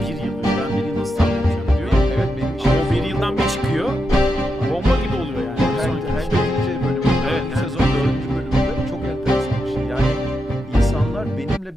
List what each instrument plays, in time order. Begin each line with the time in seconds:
Already playing: french horn section D4 A#4
0.20 double bass section G1, cello section G2, viola section A#3, violin section G4 D5
0.44 double bass section G1, cello section G2, viola section A#3, violin section G4 D5
0.70 double bass section G1, cello section G2, viola section A#3, violin section G4 D5, taiko mid
0.94 double bass section G1, cello section G2, viola section A#3, violin section G4 D5
1.18 double bass section G1, cello section G2, viola section A#3, violin section G4 D5, taiko low-mid
1.43 double bass section G1, cello section G2, viola section A#3, violin section G4 D5, taiko low-mid
1.67 double bass section G1, cello section G2, viola section A#3, violin section G4 D5, taiko low
1.91 double bass section C2, cello section C3, viola section C4, french horn section D4 G4, violin section G4 D5, taiko
2.17 double bass section C2, cello section C3, viola section C4, violin section G4 D5, taiko mid
2.40 double bass section C2, cello section C3, viola section C4, violin section G4 D5
2.65 double bass section C2, cello section C3, viola section C4, violin section G4 D5, taiko
2.90 double bass section C2, cello section C3, viola section C4, violin section G4 D5, taiko mid
3.14 double bass section C2, cello section C3, viola section C4, violin section G4 D5
3.37 double bass section C2, cello section C3, viola section C4, violin section G4 D5
3.62 double bass section C2, cello section C3, viola section C4, violin section G4 D5, taiko mid
3.87 double bass section C2, cello section C3, viola section C4, violin section G4 D5
4.12 double bass section C2, cello section C3, viola section C4, violin section G4 D5, taiko
4.36 double bass section C2, cello section C3, viola section C4, violin section G4 D5
4.61 double bass section C2, cello section C3, viola section C4, violin section G4 D5, taiko mid
4.84 double bass section F1, cello section F2, french horn section C4 G#4, viola section C4, violin section G#4 C5, taiko
5.10 double bass section F1, cello section F2, viola section C4, violin section G#4 C5, taiko mid
5.34 double bass section F1, cello section F2, viola section C4, violin section G#4 C5
5.58 double bass section F1, cello section F2, viola section C4, violin section G#4 C5, taiko
5.82 double bass section F1, cello section F2, viola section C4, violin section G#4 C5, taiko mid
6.08 double bass section F1, cello section F2, viola section C4, violin section G#4 C5
6.32 double bass section F1, cello section F2, viola section C4, violin section G#4 C5
6.57 double bass section F1, cello section F2, viola section C4, violin section G#4 C5, taiko mid
6.81 double bass section F1, cello section F2, viola section C4, violin section G#4 C5
7.05 double bass section F1, cello section F2, viola section C4, violin section G#4 C5, taiko
7.29 double bass section F1, cello section F2, viola section C4, violin section G#4 C5
7.55 double bass section F1, cello section F2, viola section C4, violin section G#4 C5, taiko mid
7.78 double bass section C2, cello section C3, timpani C3, viola section C4, french horn section D4 G4, violin section G4 D5, taiko
8.03 double bass section C2, cello section C3, viola section C4, violin section G4 D5, taiko mid
8.28 double bass section C2, cello section C3, viola section C4, violin section G4 D5
8.52 double bass section C2, cello section C3, viola section C4, violin section G4 D5, taiko
8.76 double bass section C2, cello section C3, viola section C4, violin section G4 D5, taiko mid
9.01 double bass section C2, cello section C3, viola section C4, violin section G4 D5
9.26 double bass section C2, cello section C3, viola section C4, violin section G4 D5
9.50 double bass section C2, cello section C3, viola section C4, violin section G4 D5, taiko mid
9.75 double bass section C2, cello section C3, viola section C4, violin section G4 D5
9.99 double bass section C2, cello section C3, viola section C4, violin section G4 D5, taiko
10.23 double bass section C2, cello section C3, viola section C4, violin section G4 D5
10.49 double bass section C2, cello section C3, viola section C4, violin section G4 D5, taiko mid
10.74 double bass section G1, cello section G2, timpani G2, viola section A#3, violin section G4 D5, french horn section A#4, taiko, reverse cymbal
10.97 double bass section G1, cello section G2, viola section A#3, violin section G4, taiko mid
11.02 violin section D5
11.24 double bass section G1, cello section G2, viola section A#3, violin section G4 D5
11.50 double bass section G1, cello section G2, viola section A#3, violin section G4 D5, taiko